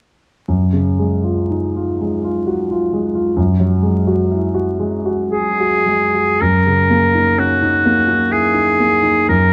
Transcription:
0, 0, Header, 1, 3, 480
1, 0, Start_track
1, 0, Key_signature, 6, "major"
1, 0, Tempo, 1032702
1, 224, Time_signature, 3, 2, 24, 8
1, 703, Tempo, 966184
1, 1183, Tempo, 914634
1, 2143, Tempo, 1008403
1, 2623, Tempo, 1079137
1, 3103, Tempo, 961538
1, 4665, End_track
2, 0, Start_track
2, 0, Title_t, "Oboe"
2, 0, Program_c, 0, 68
2, 2624, Note_on_c, 0, 68, 48
2, 3112, Note_on_c, 0, 70, 47
2, 3119, Note_off_c, 0, 68, 0
2, 3600, Note_on_c, 0, 66, 40
2, 3608, Note_off_c, 0, 70, 0
2, 4066, Note_on_c, 0, 68, 40
2, 4073, Note_off_c, 0, 66, 0
2, 4545, Note_off_c, 0, 68, 0
2, 4548, Note_on_c, 0, 70, 46
2, 4665, Note_off_c, 0, 70, 0
2, 4665, End_track
3, 0, Start_track
3, 0, Title_t, "Grand piano"
3, 0, Program_c, 1, 0
3, 224, Note_on_c, 1, 42, 27
3, 316, Control_c, 1, 64, 127
3, 338, Note_on_c, 1, 49, 20
3, 459, Note_on_c, 1, 56, 22
3, 533, Note_off_c, 1, 49, 0
3, 575, Note_on_c, 1, 65, 21
3, 652, Note_off_c, 1, 56, 0
3, 700, Note_on_c, 1, 63, 18
3, 773, Note_off_c, 1, 65, 0
3, 826, Note_off_c, 1, 63, 0
3, 827, Note_on_c, 1, 65, 24
3, 950, Note_on_c, 1, 56, 22
3, 1021, Note_off_c, 1, 65, 0
3, 1066, Note_on_c, 1, 65, 23
3, 1138, Note_off_c, 1, 56, 0
3, 1178, Note_on_c, 1, 66, 22
3, 1253, Note_off_c, 1, 65, 0
3, 1298, Note_off_c, 1, 66, 0
3, 1303, Note_on_c, 1, 65, 26
3, 1419, Note_on_c, 1, 56, 24
3, 1487, Note_off_c, 1, 65, 0
3, 1534, Note_on_c, 1, 65, 25
3, 1604, Note_off_c, 1, 56, 0
3, 1629, Note_off_c, 1, 42, 0
3, 1648, Note_on_c, 1, 42, 34
3, 1651, Note_off_c, 1, 65, 0
3, 1659, Control_c, 1, 64, 0
3, 1729, Control_c, 1, 64, 127
3, 1770, Note_on_c, 1, 54, 26
3, 1890, Note_on_c, 1, 56, 29
3, 1968, Note_off_c, 1, 54, 0
3, 2020, Note_on_c, 1, 66, 30
3, 2091, Note_off_c, 1, 56, 0
3, 2146, Note_on_c, 1, 64, 26
3, 2213, Note_off_c, 1, 66, 0
3, 2255, Note_on_c, 1, 66, 32
3, 2260, Note_off_c, 1, 64, 0
3, 2373, Note_on_c, 1, 56, 28
3, 2448, Note_off_c, 1, 66, 0
3, 2498, Note_on_c, 1, 66, 29
3, 2571, Note_off_c, 1, 56, 0
3, 2623, Note_on_c, 1, 68, 25
3, 2695, Note_off_c, 1, 66, 0
3, 2744, Note_off_c, 1, 68, 0
3, 2750, Note_on_c, 1, 66, 28
3, 2866, Note_on_c, 1, 56, 24
3, 2946, Note_off_c, 1, 66, 0
3, 2992, Note_on_c, 1, 66, 24
3, 3058, Note_off_c, 1, 56, 0
3, 3085, Note_off_c, 1, 42, 0
3, 3105, Note_off_c, 1, 66, 0
3, 3113, Control_c, 1, 64, 0
3, 3113, Note_on_c, 1, 42, 27
3, 3194, Control_c, 1, 64, 127
3, 3238, Note_on_c, 1, 49, 19
3, 3355, Note_on_c, 1, 58, 23
3, 3429, Note_off_c, 1, 49, 0
3, 3478, Note_on_c, 1, 63, 22
3, 3547, Note_off_c, 1, 58, 0
3, 3594, Note_on_c, 1, 61, 20
3, 3666, Note_off_c, 1, 63, 0
3, 3711, Note_off_c, 1, 61, 0
3, 3717, Note_on_c, 1, 63, 24
3, 3832, Note_on_c, 1, 58, 21
3, 3900, Note_off_c, 1, 63, 0
3, 3945, Note_on_c, 1, 63, 21
3, 4016, Note_off_c, 1, 58, 0
3, 4058, Note_on_c, 1, 64, 21
3, 4133, Note_off_c, 1, 63, 0
3, 4173, Note_on_c, 1, 63, 22
3, 4178, Note_off_c, 1, 64, 0
3, 4301, Note_on_c, 1, 58, 22
3, 4369, Note_off_c, 1, 63, 0
3, 4417, Note_on_c, 1, 63, 22
3, 4494, Note_off_c, 1, 58, 0
3, 4526, Note_off_c, 1, 42, 0
3, 4540, Note_off_c, 1, 63, 0
3, 4548, Note_on_c, 1, 42, 29
3, 4552, Control_c, 1, 64, 0
3, 4634, Control_c, 1, 64, 127
3, 4665, Note_off_c, 1, 42, 0
3, 4665, End_track
0, 0, End_of_file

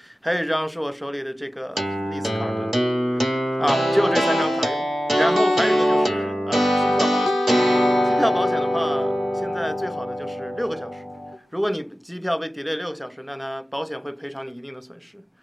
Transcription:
0, 0, Header, 1, 2, 480
1, 0, Start_track
1, 0, Key_signature, 1, "major"
1, 0, Tempo, 477327
1, 1779, Time_signature, 3, 2, 24, 8
1, 13552, End_track
2, 0, Start_track
2, 0, Title_t, "Steel-string acoustic guitar"
2, 0, Program_c, 0, 25
2, 1777, Note_on_c, 0, 43, 96
2, 2260, Note_on_c, 0, 45, 76
2, 2695, Note_off_c, 0, 43, 0
2, 2718, Note_off_c, 0, 45, 0
2, 2746, Note_on_c, 0, 47, 87
2, 3200, Note_off_c, 0, 47, 0
2, 3220, Note_on_c, 0, 48, 99
2, 3696, Note_on_c, 0, 52, 77
2, 3704, Note_on_c, 0, 55, 71
2, 3708, Note_on_c, 0, 60, 80
2, 3712, Note_on_c, 0, 64, 90
2, 4134, Note_off_c, 0, 48, 0
2, 4154, Note_off_c, 0, 52, 0
2, 4158, Note_off_c, 0, 55, 0
2, 4160, Note_off_c, 0, 60, 0
2, 4162, Note_off_c, 0, 64, 0
2, 4175, Note_on_c, 0, 52, 78
2, 4181, Note_on_c, 0, 55, 84
2, 4186, Note_on_c, 0, 60, 93
2, 4190, Note_on_c, 0, 64, 75
2, 4432, Note_off_c, 0, 52, 0
2, 4433, Note_off_c, 0, 64, 0
2, 4435, Note_off_c, 0, 55, 0
2, 4437, Note_off_c, 0, 60, 0
2, 4445, Note_on_c, 0, 64, 53
2, 4462, Note_on_c, 0, 60, 44
2, 4647, Note_off_c, 0, 64, 0
2, 4654, Note_on_c, 0, 50, 96
2, 4655, Note_off_c, 0, 60, 0
2, 5113, Note_off_c, 0, 50, 0
2, 5125, Note_on_c, 0, 50, 88
2, 5130, Note_on_c, 0, 57, 78
2, 5135, Note_on_c, 0, 62, 90
2, 5138, Note_on_c, 0, 66, 84
2, 5379, Note_off_c, 0, 66, 0
2, 5385, Note_off_c, 0, 50, 0
2, 5388, Note_off_c, 0, 57, 0
2, 5390, Note_off_c, 0, 62, 0
2, 5391, Note_on_c, 0, 66, 71
2, 5405, Note_on_c, 0, 62, 45
2, 5598, Note_off_c, 0, 62, 0
2, 5598, Note_off_c, 0, 66, 0
2, 5601, Note_on_c, 0, 50, 75
2, 5607, Note_on_c, 0, 57, 90
2, 5610, Note_on_c, 0, 62, 87
2, 5613, Note_on_c, 0, 66, 90
2, 6063, Note_off_c, 0, 50, 0
2, 6066, Note_off_c, 0, 57, 0
2, 6067, Note_off_c, 0, 62, 0
2, 6069, Note_off_c, 0, 66, 0
2, 6088, Note_on_c, 0, 43, 103
2, 6557, Note_on_c, 0, 50, 77
2, 6565, Note_on_c, 0, 55, 94
2, 6570, Note_on_c, 0, 59, 87
2, 6574, Note_on_c, 0, 67, 89
2, 7003, Note_off_c, 0, 43, 0
2, 7019, Note_off_c, 0, 50, 0
2, 7023, Note_off_c, 0, 55, 0
2, 7026, Note_off_c, 0, 59, 0
2, 7028, Note_off_c, 0, 67, 0
2, 7032, Note_on_c, 0, 50, 72
2, 7037, Note_on_c, 0, 55, 88
2, 7040, Note_on_c, 0, 59, 90
2, 7048, Note_on_c, 0, 67, 94
2, 7289, Note_off_c, 0, 67, 0
2, 7296, Note_off_c, 0, 50, 0
2, 7298, Note_off_c, 0, 55, 0
2, 7299, Note_off_c, 0, 59, 0
2, 7301, Note_on_c, 0, 67, 57
2, 7316, Note_on_c, 0, 59, 45
2, 7510, Note_off_c, 0, 67, 0
2, 7513, Note_on_c, 0, 43, 104
2, 7517, Note_off_c, 0, 59, 0
2, 7521, Note_on_c, 0, 47, 94
2, 7523, Note_on_c, 0, 50, 89
2, 7529, Note_on_c, 0, 55, 84
2, 7533, Note_on_c, 0, 59, 103
2, 7537, Note_on_c, 0, 67, 109
2, 11375, Note_off_c, 0, 43, 0
2, 11383, Note_off_c, 0, 47, 0
2, 11385, Note_off_c, 0, 50, 0
2, 11391, Note_off_c, 0, 55, 0
2, 11395, Note_off_c, 0, 59, 0
2, 11399, Note_off_c, 0, 67, 0
2, 13552, End_track
0, 0, End_of_file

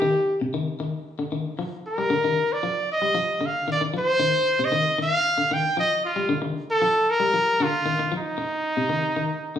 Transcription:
0, 0, Header, 1, 4, 480
1, 0, Start_track
1, 0, Tempo, 523104
1, 14, Time_signature, 4, 2, 24, 8
1, 8802, End_track
2, 0, Start_track
2, 0, Title_t, "Trumpet"
2, 0, Program_c, 0, 56
2, 0, Note_on_c, 0, 67, 81
2, 323, Note_off_c, 0, 67, 0
2, 1717, Note_on_c, 0, 70, 92
2, 2317, Note_on_c, 0, 74, 94
2, 2331, Note_off_c, 0, 70, 0
2, 2667, Note_off_c, 0, 74, 0
2, 2679, Note_on_c, 0, 75, 99
2, 3173, Note_on_c, 0, 77, 86
2, 3187, Note_off_c, 0, 75, 0
2, 3396, Note_off_c, 0, 77, 0
2, 3411, Note_on_c, 0, 74, 92
2, 3511, Note_off_c, 0, 74, 0
2, 3653, Note_on_c, 0, 72, 104
2, 4263, Note_on_c, 0, 75, 102
2, 4276, Note_off_c, 0, 72, 0
2, 4600, Note_off_c, 0, 75, 0
2, 4608, Note_on_c, 0, 77, 107
2, 5076, Note_on_c, 0, 79, 101
2, 5090, Note_off_c, 0, 77, 0
2, 5307, Note_off_c, 0, 79, 0
2, 5313, Note_on_c, 0, 75, 102
2, 5529, Note_off_c, 0, 75, 0
2, 5554, Note_on_c, 0, 65, 88
2, 5874, Note_off_c, 0, 65, 0
2, 6154, Note_on_c, 0, 69, 111
2, 6516, Note_on_c, 0, 70, 109
2, 6530, Note_off_c, 0, 69, 0
2, 7004, Note_on_c, 0, 65, 98
2, 7017, Note_off_c, 0, 70, 0
2, 7468, Note_off_c, 0, 65, 0
2, 7493, Note_on_c, 0, 63, 99
2, 8802, Note_off_c, 0, 63, 0
2, 8802, End_track
3, 0, Start_track
3, 0, Title_t, "Clean electric guitar"
3, 0, Program_c, 1, 27
3, 17, Note_on_c, 1, 51, 94
3, 147, Note_off_c, 1, 51, 0
3, 380, Note_on_c, 1, 48, 73
3, 444, Note_off_c, 1, 48, 0
3, 495, Note_on_c, 1, 51, 87
3, 626, Note_off_c, 1, 51, 0
3, 734, Note_on_c, 1, 51, 73
3, 865, Note_off_c, 1, 51, 0
3, 1090, Note_on_c, 1, 50, 69
3, 1157, Note_off_c, 1, 50, 0
3, 1212, Note_on_c, 1, 51, 77
3, 1344, Note_off_c, 1, 51, 0
3, 1457, Note_on_c, 1, 53, 83
3, 1587, Note_off_c, 1, 53, 0
3, 1818, Note_on_c, 1, 55, 70
3, 1883, Note_off_c, 1, 55, 0
3, 1928, Note_on_c, 1, 50, 95
3, 1997, Note_off_c, 1, 50, 0
3, 2060, Note_on_c, 1, 51, 69
3, 2190, Note_off_c, 1, 51, 0
3, 2414, Note_on_c, 1, 53, 78
3, 2546, Note_off_c, 1, 53, 0
3, 2769, Note_on_c, 1, 55, 72
3, 2837, Note_off_c, 1, 55, 0
3, 2887, Note_on_c, 1, 53, 88
3, 3021, Note_off_c, 1, 53, 0
3, 3126, Note_on_c, 1, 50, 78
3, 3260, Note_off_c, 1, 50, 0
3, 3375, Note_on_c, 1, 51, 84
3, 3442, Note_off_c, 1, 51, 0
3, 3499, Note_on_c, 1, 51, 73
3, 3564, Note_off_c, 1, 51, 0
3, 3612, Note_on_c, 1, 53, 80
3, 3745, Note_off_c, 1, 53, 0
3, 3850, Note_on_c, 1, 51, 90
3, 3983, Note_off_c, 1, 51, 0
3, 4214, Note_on_c, 1, 48, 71
3, 4280, Note_off_c, 1, 48, 0
3, 4331, Note_on_c, 1, 51, 85
3, 4464, Note_off_c, 1, 51, 0
3, 4574, Note_on_c, 1, 51, 75
3, 4706, Note_off_c, 1, 51, 0
3, 4934, Note_on_c, 1, 50, 69
3, 5000, Note_off_c, 1, 50, 0
3, 5059, Note_on_c, 1, 51, 81
3, 5189, Note_off_c, 1, 51, 0
3, 5296, Note_on_c, 1, 53, 80
3, 5427, Note_off_c, 1, 53, 0
3, 5654, Note_on_c, 1, 55, 75
3, 5720, Note_off_c, 1, 55, 0
3, 5771, Note_on_c, 1, 50, 90
3, 5839, Note_off_c, 1, 50, 0
3, 5889, Note_on_c, 1, 51, 76
3, 6022, Note_off_c, 1, 51, 0
3, 6256, Note_on_c, 1, 53, 87
3, 6387, Note_off_c, 1, 53, 0
3, 6606, Note_on_c, 1, 55, 74
3, 6674, Note_off_c, 1, 55, 0
3, 6733, Note_on_c, 1, 53, 83
3, 6864, Note_off_c, 1, 53, 0
3, 6976, Note_on_c, 1, 50, 82
3, 7107, Note_off_c, 1, 50, 0
3, 7209, Note_on_c, 1, 51, 83
3, 7276, Note_off_c, 1, 51, 0
3, 7334, Note_on_c, 1, 51, 75
3, 7399, Note_off_c, 1, 51, 0
3, 7448, Note_on_c, 1, 53, 80
3, 7580, Note_off_c, 1, 53, 0
3, 8048, Note_on_c, 1, 48, 74
3, 8114, Note_off_c, 1, 48, 0
3, 8161, Note_on_c, 1, 51, 82
3, 8294, Note_off_c, 1, 51, 0
3, 8409, Note_on_c, 1, 51, 69
3, 8540, Note_off_c, 1, 51, 0
3, 8771, Note_on_c, 1, 50, 72
3, 8802, Note_off_c, 1, 50, 0
3, 8802, End_track
4, 0, Start_track
4, 0, Title_t, "Muted clean electric guitar strokes"
4, 7688, Note_on_c, 9, 29, 92
4, 7780, Note_off_c, 9, 29, 0
4, 8802, End_track
0, 0, End_of_file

